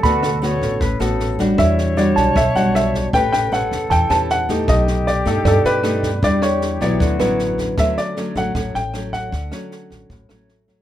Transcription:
<<
  \new Staff \with { instrumentName = "Tine electric piano" } { \time 4/4 \key d \major \tempo 4 = 155 <a'' b''>2. r4 | r4. a''2~ a''8~ | a''8 r4. a''2~ | a''8 r4. d''2~ |
d''8 r2 b'4.~ | b'8 r2. r8 | r1 | }
  \new Staff \with { instrumentName = "Grand piano" } { \time 4/4 \key d \major a'2~ a'8 r4. | e''4 d''4 e''8 fis''8 e''8 r8 | g''8 g''8 fis''4 g''8 a''8 fis''8 r8 | dis''4 d''8 a'8 a'8 b'4. |
d''8 cis''4 d''4. r4 | e''8 d''4 fis''4 g''4 fis''8~ | fis''2~ fis''8 r4. | }
  \new Staff \with { instrumentName = "Flute" } { \time 4/4 \key d \major fis'4 cis''4 b'8 a'4 r8 | cis''1 | b'4 a'2~ a'8 r8 | g'1 |
g'2 fis'4. r8 | r1 | r1 | }
  \new Staff \with { instrumentName = "Nylon-string guitar" } { \time 4/4 \key d \major << { <a b fis'>8 r8 <a b fis'>4 r8 <a b fis'>4 <g d' fis'>8~ | <g d' fis'>4 <g d' fis'>4 r8 <g d' fis'>4. | <cis' g' b'>4 <cis' g' b'>4. <cis' g' b'>4 <a ees' g'>8~ | <a ees' g'>4 r8 <a dis' g'>4. <a dis' g'>8 r8 |
<g d'>4. <fis b e'>4 <fis b e'>4. | <fis a cis'>4 <fis a cis'>8 <fis a cis'>8 <fis a cis'>8 r8 <fis a cis'>4 | r8 <fis a cis'>2 <fis a cis'>4 <fis a cis'>8 | } \\ { d2 a,2 | e2 b,2 | a2 e2 | b,2 b,2 |
e2 d2 | d2 a,2 | d2 a,2 | } >> }
  \new Staff \with { instrumentName = "Upright bass" } { \clef bass \time 4/4 \key d \major d,4. a,,8 a,,8 a,,4. | e,4. b,,8 b,,8 b,,4. | a,,4. e,8 e,8 e,4. | b,,4. g,8 g,8 g,4. |
e,4. b,,8 d,8 a,,4. | d,8 r4 a,,8 a,,8 a,,4. | d,8 r4 a,,8 a,,8 a,,4. | }
  \new DrumStaff \with { instrumentName = "Drums" } \drummode { \time 4/4 <bd sn>8 <ss sn>8 sn8 <bd sn>8 <bd sn>8 <ss sn>8 sn8 <bd sn>8 | <bd ss sn>8 sn8 sn8 <bd sn>8 <bd ss sn>8 sn8 <ss sn>8 <bd sn>8 | <bd sn>8 <ss sn>8 sn8 <bd sn>8 <bd sn>8 <ss sn>8 sn8 <bd sn>8 | <bd ss sn>8 sn8 sn8 <bd sn>8 <bd ss sn>8 sn8 <ss sn>8 <bd sn>8 |
<bd sn>8 <ss sn>8 sn8 <bd sn>8 <bd sn>8 <ss sn>8 sn8 <bd sn>8 | <bd ss sn>8 sn8 sn8 <bd sn>8 <bd ss sn>8 sn8 <ss sn>8 <bd sn>8 | <bd sn>8 <ss sn>8 sn8 <bd sn>8 <bd sn>8 <ss sn>8 sn8 <bd sn>8 | }
>>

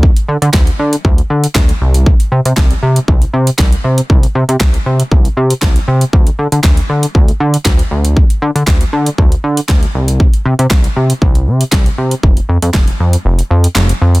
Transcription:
<<
  \new Staff \with { instrumentName = "Analog synth bass" } { \clef bass \time 4/4 \key c \dorian \tempo 4 = 118 d,8 d16 d16 d,8 d8 d,8 d8 d,8 c,8~ | c,8 c16 c16 c,8 c8 c,8 c8 c,8 c8 | c,8 c16 c16 c,8 c8 c,8 c8 c,8 c8 | d,8 d16 d16 d,8 d8 d,8 d8 d,8 d,8~ |
d,8 d16 d16 d,8 d8 d,8 d8 d,8 c,8~ | c,8 c16 c16 c,8 c8 c,8 c8 c,8 c8 | f,,8 f,16 f,16 f,,8 f,8 f,,8 f,8 f,,8 f,8 | }
  \new DrumStaff \with { instrumentName = "Drums" } \drummode { \time 4/4 bd16 hh8 hh16 <hc bd sn>16 hh8 hh16 bd16 hh8 hh16 <hc bd sn>16 hh8 hh16 | bd16 hh8 hh16 <hc bd sn>16 hh8 hh16 bd16 hh8 hh16 <hc bd sn>16 hh8 hh16 | bd16 hh8 hh16 <hc bd sn>16 hh8 hh16 bd16 hh8 hh16 <hc bd sn>16 hh8 hh16 | bd16 hh8 hh16 <hc bd sn>16 hh8 hh16 bd16 hh8 hh16 <hc bd sn>16 hh8 hh16 |
bd16 hh8 hh16 <hc bd sn>16 hh8 hh16 bd16 hh8 hh16 <hc bd sn>16 hh8 hh16 | bd16 hh8 hh16 <hc bd sn>16 hh8 hh16 bd16 hh8 hh16 <hc bd sn>16 hh8 hh16 | bd16 hh8 hh16 <hc bd sn>16 hh8 hh16 r16 hh8 hh16 <hc sn>16 hh8 hh16 | }
>>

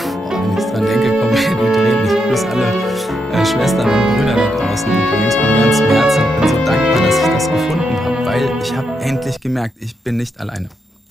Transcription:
<<
  \new Staff \with { instrumentName = "Violin" } { \time 6/8 \key fis \minor \tempo 4. = 78 a'4. cis''4. | cis''4. d''8 cis''8 b'8 | \key a \major a'4. b'4. | cis''2. |
bis'2. | b'2~ b'16 r8. | }
  \new Staff \with { instrumentName = "Grand piano" } { \time 6/8 \key fis \minor fis,8 a8 cis''8 a'8 cis''8 a'8 | a,8 a8 cis''8 a'8 cis''8 a'8 | \key a \major cis,8 a8 <e' cis''>8 b,,8 b8 <e' d''>8 | a,,8 cis'8 <e' cis''>8 d,8 d'8 <fis' a'>8 |
dis,8 bis8 a'8 bis'8 fis''8 bis'8 | e,8 b8 gis'8 b'8 e''8 b'8 | }
  \new Staff \with { instrumentName = "Viola" } { \time 6/8 \key fis \minor r8 fis'8 gis'8 a'4 cis''8 | a'4 gis'8 fis'4. | \key a \major r8 e'8 fis'8 gis'4 b'8 | r8 fis'8 gis'8 a'4 cis''8 |
r8 dis'8 e'8 fis'8 e'8 dis'8 | b2~ b8 r8 | }
  \new Staff \with { instrumentName = "Cello" } { \clef bass \time 6/8 \key fis \minor r8 fis8 gis8 a4 cis'8 | a4 gis8 fis4. | \key a \major r8 e8 fis8 gis4 b8 | r8 fis8 gis8 a4 cis'8 |
r8 dis8 e8 fis8 e8 dis8 | b,2~ b,8 r8 | }
>>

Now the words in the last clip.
boah, wenn ich dran denke, kommen mir die Tränen. Ich grüße alle äh, Schwestern und Brüder da draußen übrigens vom ganzen Herzen und bin so dankbar, dass ich das gefunden habe, weil ich habe endlich gemerkt, ich bin nicht alleine.